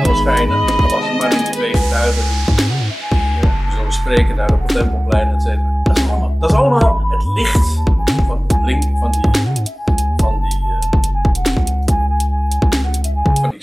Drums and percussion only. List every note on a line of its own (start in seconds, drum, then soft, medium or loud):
0.05 kick loud
0.05 closed hi-hat medium
0.37 closed hi-hat medium
0.68 cross-stick medium
0.68 snare medium
0.68 closed hi-hat medium
0.79 kick loud
0.90 closed hi-hat medium
1.21 closed hi-hat medium
1.32 snare loud
1.32 closed hi-hat soft
1.39 closed hi-hat medium
1.46 closed hi-hat medium
1.53 closed hi-hat medium
1.74 kick loud
2.48 kick loud
2.59 snare loud
3.12 kick medium
3.43 kick loud
4.17 kick loud
4.49 kick loud
4.70 snare loud
4.81 kick medium
5.12 kick loud
5.86 kick loud
5.97 snare loud
6.50 kick medium
6.81 kick loud
7.55 kick loud
7.87 kick medium
8.08 snare loud
8.19 kick medium
8.50 kick loud
8.50 closed hi-hat medium
8.82 closed hi-hat medium
9.14 closed hi-hat medium
9.24 kick loud
9.35 snare loud
9.35 closed hi-hat medium
9.56 closed hi-hat medium
9.66 closed hi-hat medium
9.88 kick medium
9.98 closed hi-hat medium
10.19 kick loud
10.19 closed hi-hat medium
10.51 closed hi-hat medium
10.82 closed hi-hat medium
10.93 kick loud
11.04 closed hi-hat medium
11.25 kick loud
11.35 closed hi-hat medium
11.46 snare loud
11.46 closed hi-hat medium
11.57 kick loud
11.67 closed hi-hat medium
11.88 kick loud
11.88 closed hi-hat medium
12.20 closed hi-hat medium
12.52 closed hi-hat medium
12.62 kick loud
12.73 snare loud
12.73 closed hi-hat medium
12.94 closed hi-hat medium
13.04 closed hi-hat medium
13.26 kick loud
13.36 closed hi-hat medium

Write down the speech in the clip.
al schijnen. Al was het maar in die twee getuigen die, die zullen spreken daar op het tempelplein, et cetera. Dat is allemaal, dat is allemaal het licht van de blink, van die, van die, uh, van die